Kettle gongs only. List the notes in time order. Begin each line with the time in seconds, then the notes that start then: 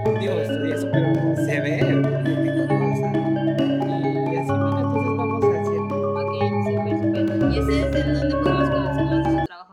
Already playing: A2
0.06 A4
0.50 D4
0.93 C#3
1.38 D4
1.82 C#4
2.26 D4
2.71 C#3
3.15 D4
3.59 C#4
4.04 D4
4.49 G#2
4.96 D4
5.42 G#4
5.91 D4
6.41 A2
6.92 D4
7.43 C#4
7.48 C#2
7.95 D4
9.00 D4